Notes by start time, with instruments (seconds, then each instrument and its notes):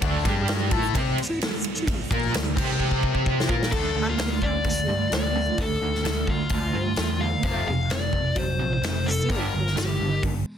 0.01 picked electric bass D2, distorted electric guitar D3 A3 D4, kick, ride
0.24 picked electric bass G2, distorted electric guitar G3 D4 G4, kick, snare, ride
0.48 snare, ride
0.71 picked electric bass A2, distorted electric guitar A3 E4 A4, kick, ride
0.94 picked electric bass C3, distorted electric guitar C4 G4 C5, kick, ride
1.18 ride
1.41 snare, ride
1.64 ride
1.87 kick, ride
2.11 picked electric bass A#2, distorted electric guitar A#3 F4 A#4, kick, ride
2.33 picked electric bass D2, distorted electric guitar D3 A3, snare, ride
2.56 picked electric bass C3, distorted electric guitar C4 G4 C5, kick, crash
2.80 kick
2.91 kick
3.03 kick
3.15 kick
3.26 kick
3.40 snare
3.49 picked electric bass A#2, distorted electric guitar A#3 F4 A#4, kick
3.63 snare
3.72 picked electric bass D2, distorted electric guitar D3 A3 D4, lead electric guitar A4, kick, crash
3.95 picked electric bass D2, distorted electric guitar D3 A3
4.10 lead electric guitar F4
4.18 picked electric bass D2, distorted electric guitar D3 A3, snare, open hi-hat
4.42 picked electric bass D2, distorted electric guitar D3 A3, lead electric guitar D5, kick
4.64 picked electric bass D2, distorted electric guitar D3 A3, kick, open hi-hat
4.87 picked electric bass G2, distorted electric guitar D3 A3
5.11 picked electric bass D2, distorted electric guitar D3 A3, lead electric guitar D5, snare, open hi-hat
5.35 distorted electric guitar D3 A3
5.58 picked electric bass D2, distorted electric guitar D3 A3, lead electric guitar A4, kick, open hi-hat
5.82 picked electric bass D2, distorted electric guitar D3 A3
5.95 snare
6.04 picked electric bass D2, distorted electric guitar D3 A3, snare, open hi-hat
6.27 picked electric bass D2, distorted electric guitar D3 A3, lead electric guitar F4, kick
6.49 picked electric bass D2, distorted electric guitar D3 A3, kick, open hi-hat
6.73 picked electric bass G2, distorted electric guitar D3 A3
6.96 picked electric bass E2, distorted electric guitar D3 A3, snare, open hi-hat
7.21 distorted electric guitar D3 A3, lead electric guitar F5
7.43 picked electric bass F1, distorted electric guitar F2 C3 F3, lead electric guitar F5, kick, open hi-hat
7.68 picked electric bass F1, distorted electric guitar F2 C3, lead electric guitar F5
7.90 picked electric bass F1, distorted electric guitar F2 C3, lead electric guitar D5, snare, open hi-hat
8.13 picked electric bass F1, distorted electric guitar F2 C3, kick
8.36 picked electric bass F1, distorted electric guitar F2 C3, lead electric guitar C5, kick, open hi-hat
8.59 picked electric bass A#1, distorted electric guitar F2 C3
8.73 lead electric guitar C5
8.82 picked electric bass F1, distorted electric guitar F2 C3, snare, open hi-hat
9.06 distorted electric guitar F2 C3, lead electric guitar A4
9.30 picked electric bass G1, distorted electric guitar G2 D3 G3, lead electric guitar A#4, kick, open hi-hat
9.54 picked electric bass G1, distorted electric guitar G2 D3
9.67 snare
9.77 picked electric bass G1, distorted electric guitar G2 D3, lead electric guitar G4, snare, open hi-hat
10.00 picked electric bass G1, distorted electric guitar G2 D3
10.23 picked electric bass G1, distorted electric guitar G2 D3, kick, open hi-hat